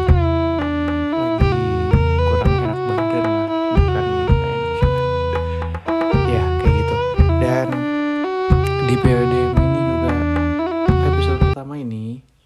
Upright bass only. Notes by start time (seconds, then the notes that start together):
0.09 E2
1.40 E2
1.93 E2
2.45 E2
3.77 E2
4.30 E2
4.82 E2
6.13 E2
6.66 E2
7.18 E2
8.50 E2
9.04 E2
9.57 E2
10.88 E2
11.41 E2